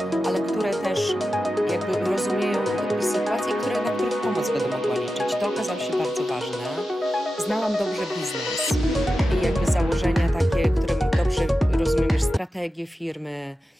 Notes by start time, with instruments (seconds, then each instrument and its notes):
Already playing: analog synth pad F#2 F#3 A#3 C#4 D#5, ambient pad C#4 F#4 A#4, riser
0.12 synth arpeggio sound E4, closed hi-hat
0.24 synth arpeggio sound A#4, open hi-hat
0.36 synth arpeggio sound E4, closed hi-hat
0.48 synth arpeggio sound E4, closed hi-hat
0.60 synth arpeggio sound G#4, closed hi-hat
0.72 synth arpeggio sound A#4, open hi-hat
0.85 synth arpeggio sound C#5, closed hi-hat
0.96 analog synth pad G#2 G#3 B3 D#4 D#5, ambient pad G#3, synth arpeggio sound G#4, closed hi-hat, mid tom
1.09 synth arpeggio sound F#4, closed hi-hat
1.21 ambient pad B4, synth arpeggio sound D#5, open hi-hat
1.29 ambient pad C#4, synth arpeggio sound G#5, closed hi-hat, mid tom
1.45 synth arpeggio sound D#5, closed hi-hat
1.57 ambient pad F#4, synth arpeggio sound G#4, closed hi-hat
1.69 synth arpeggio sound B4, open hi-hat, mid tom
1.81 synth arpeggio sound D#5, closed hi-hat
1.93 synth arpeggio sound D#5, closed hi-hat, mid tom
2.06 synth arpeggio sound F#4, closed hi-hat
2.18 synth arpeggio sound B4, open hi-hat
2.30 synth arpeggio sound F#4, closed hi-hat
2.42 synth arpeggio sound F#4, closed hi-hat
2.54 synth arpeggio sound A#4, closed hi-hat
2.66 synth arpeggio sound B4, open hi-hat, mid tom
2.78 synth arpeggio sound D#5, closed hi-hat
2.90 synth arpeggio sound G#4, closed hi-hat, mid tom
3.02 synth arpeggio sound F#4, closed hi-hat
3.14 synth arpeggio sound D#5, open hi-hat
3.26 synth arpeggio sound G#5, closed hi-hat
3.39 synth arpeggio sound D#5, closed hi-hat
3.51 synth arpeggio sound G#4, closed hi-hat
3.63 synth arpeggio sound B4, open hi-hat, mid tom
3.75 synth arpeggio sound D#5, closed hi-hat
3.87 synth arpeggio sound D#5, closed hi-hat, mid tom
3.99 synth arpeggio sound F#4, closed hi-hat
4.11 synth arpeggio sound B4, open hi-hat
4.23 synth arpeggio sound F#4, closed hi-hat, mid tom
4.35 synth arpeggio sound F#4, closed hi-hat
4.47 synth arpeggio sound A#4, closed hi-hat
4.60 synth arpeggio sound B4, open hi-hat, mid tom
4.72 synth arpeggio sound D#5, closed hi-hat
4.84 synth arpeggio sound G#4, closed hi-hat, mid tom
4.96 synth arpeggio sound F#4, closed hi-hat
5.08 synth arpeggio sound D#5, open hi-hat, mid tom
5.20 synth arpeggio sound G#5, closed hi-hat
5.32 synth arpeggio sound D#5, closed hi-hat, mid tom
5.44 synth arpeggio sound G#4, closed hi-hat
5.56 synth arpeggio sound B4, open hi-hat, mid tom
5.68 synth arpeggio sound D#5, closed hi-hat
5.80 synth arpeggio sound D#5, closed hi-hat, mid tom
5.93 synth arpeggio sound F#4, closed hi-hat
6.05 synth arpeggio sound B4, open hi-hat, mid tom
6.17 synth arpeggio sound F#4, closed hi-hat
6.29 synth arpeggio sound F#4, closed hi-hat, mid tom
6.41 synth arpeggio sound A#4, closed hi-hat
6.53 synth arpeggio sound B4, open hi-hat, mid tom
6.65 synth arpeggio sound D#5, closed hi-hat
6.77 synth arpeggio sound G#4
6.89 synth arpeggio sound F#4
7.02 synth arpeggio sound D#5
7.14 synth arpeggio sound G#5
7.26 synth arpeggio sound D#5
7.38 synth arpeggio sound G#4
7.50 synth arpeggio sound B4
7.62 synth arpeggio sound D#5
7.74 synth arpeggio sound D#5, reverse cymbal
7.86 synth arpeggio sound F#4
7.98 synth arpeggio sound B4
8.10 synth arpeggio sound F#4
8.22 synth arpeggio sound F#4
8.35 synth arpeggio sound A#4
8.47 synth arpeggio sound B4
8.59 synth arpeggio sound D#5
8.71 synth arpeggio sound F#4, kick, cross-stick, closed hi-hat, crash, downlifter
8.83 analog synth bass F#1, synth arpeggio sound E4, closed hi-hat
8.95 analog synth bass F#1, synth arpeggio sound C#5, open hi-hat
9.07 analog synth bass F#1, synth arpeggio sound F#5, closed hi-hat
9.19 synth arpeggio sound C#5, finger snap, kick, closed hi-hat
9.31 analog synth bass F#1, synth arpeggio sound F#4, cross-stick, closed hi-hat
9.43 analog synth bass F#1, synth arpeggio sound A#4, open hi-hat
9.56 analog synth bass F#1, synth arpeggio sound C#5, closed hi-hat
9.67 ambient pad A#4, synth arpeggio sound D#5, kick, closed hi-hat
9.80 analog synth bass F#1, synth arpeggio sound E4, closed hi-hat
9.92 analog synth bass F#1, synth arpeggio sound A#4, cross-stick, open hi-hat
10.04 analog synth bass F#1, synth arpeggio sound E4, closed hi-hat
10.16 synth arpeggio sound E4, finger snap, kick, closed hi-hat
10.28 analog synth bass F#1, synth arpeggio sound G#4, closed hi-hat
10.40 analog synth bass F#2, synth arpeggio sound A#4, open hi-hat
10.52 analog synth bass F#1, synth arpeggio sound C#5, cross-stick, closed hi-hat
10.64 synth arpeggio sound F#4, kick, closed hi-hat
10.77 analog synth bass F#1, synth arpeggio sound E4, closed hi-hat
10.89 analog synth bass F#1, synth arpeggio sound C#5, open hi-hat
11.01 analog synth bass F#1, synth arpeggio sound F#5, closed hi-hat
11.13 synth arpeggio sound C#5, finger snap, kick, cross-stick, closed hi-hat
11.25 analog synth bass F#1, synth arpeggio sound F#4, closed hi-hat
11.37 analog synth bass F#1, synth arpeggio sound A#4, open hi-hat
11.49 analog synth bass F#1, synth arpeggio sound C#5, closed hi-hat
11.61 synth arpeggio sound D#5, kick, closed hi-hat
11.73 analog synth bass F#1, synth arpeggio sound E4, cross-stick, closed hi-hat
11.85 analog synth bass F#1, synth arpeggio sound A#4, open hi-hat
11.97 analog synth bass F#1, synth arpeggio sound E4, closed hi-hat
12.10 synth arpeggio sound E4, finger snap, kick, closed hi-hat
12.22 analog synth bass F#1, synth arpeggio sound G#4, closed hi-hat
12.34 analog synth bass F#2, synth arpeggio sound A#4, cross-stick, open hi-hat